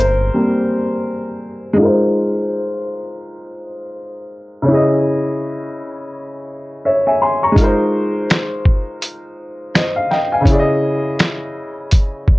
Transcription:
Already playing: A#3 C4 G4 G#4 A#4 C5
0.00 G1
0.34 G3 A#3 C4
1.73 G#3 D#4
1.79 F4 A#4
1.85 C5
4.62 C#3 C#4
4.68 E4 G#4
4.74 D#5
6.85 C#5 E5
7.07 E5 G#5
7.22 G#5 C6
7.43 A#5 C#6
7.52 G#3 D#4
7.56 F4, kick, closed hi-hat
7.61 A#4 C5
8.30 finger snap, snare, closed hi-hat
8.65 kick
9.02 closed hi-hat
9.75 C5 D#5, finger snap, snare, closed hi-hat
9.96 F5
10.11 D#5 G5, snare
10.32 F5 G#5
10.41 C#3 C#4
10.45 E4, kick, closed hi-hat
10.50 G#4 D5
10.59 D#5
11.19 finger snap, snare, closed hi-hat
11.91 kick, closed hi-hat
12.28 kick

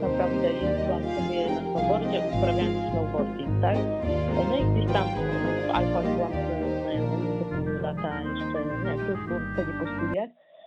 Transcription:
Already playing: D#4 G4 C5 D#5 G5 C6
0.02 D#2 D#3 C4 D#4 G4 C5
0.19 C4
0.32 G3 C4 G4
0.48 C5
0.59 D#2 D4 F4 D5 C6
0.74 D#4 D#5 G5
0.78 G4 D#5
0.89 G3 C4 C5
1.02 F4 G4 G#4 F5
1.18 F1 F2 F3 F4
1.34 C4
1.46 G#3 C4 D#4 G4 G#4 A#4 G5
1.62 C5
1.75 C2 D4 F4 G#4 F5 C6
1.91 G#5
2.04 G#3 C4 D#4 G4 C5 D#5
2.19 G#4
2.32 G#1 G#2 C4 F4 G#4 F5
2.47 C4
2.61 G#3 C4 G#4
2.76 C5
2.90 G#1 F4 C6
3.04 G#5
3.18 G#3 C4 C5
3.32 G#4
3.46 G#1 G#2 D#4
3.61 C4
3.74 G#3 C4 D#4 G4 G#4 D#5
3.89 C5
4.02 D#2 D4 F4 D5 D#6
4.18 G#5
4.31 G#3 C4 D#4 C5
4.46 D#5
4.59 G#1 G#2 D#4
4.75 B3
4.88 F3 B3 F4 G4 B4 G5
5.03 B4
5.16 G#1 B3 D#4 G#4 B4 D#6
5.30 C4 D#4 C5 F5
5.46 F3 B3 B4
5.59 D4 F4 D5 D#5
5.74 A#1 A#2 F4
5.90 G#3
6.03 G3 A#3 D#4 G4 D#5
6.19 G#4
6.33 D#2 D#3 D4 F4 G4 D5
6.48 D#4
6.62 G3 A#3 C4 D#4 A#4 C5
6.77 D#5
6.92 A#1 A#2 A#3 D4 A#4
7.08 F3
7.22 F3 D4
7.38 F4
7.51 F1 F3 F4 A#5
7.66 G3 G4 D5
7.81 F3 D4 F4
7.93 D#3 G#3 A#4
7.98 G3 G#4
8.02 D#4
8.07 A#4
8.11 D#2 A#3 A#4
8.25 C4 C5
8.39 D#4 D#5 G5
8.55 D4 D5
8.69 A#1 C4 G4 C5
8.84 A#3 A#4
8.98 G3 D#4 G4 D#5 G5
9.10 G2 G#3
9.14 A#3 G#4
9.19 D#4
9.24 G1 A#3 A#4
9.28 G3 G4
9.54 D4 D#4 D#5 A#5
9.85 G1 A#3 A#4
9.99 C4 C5

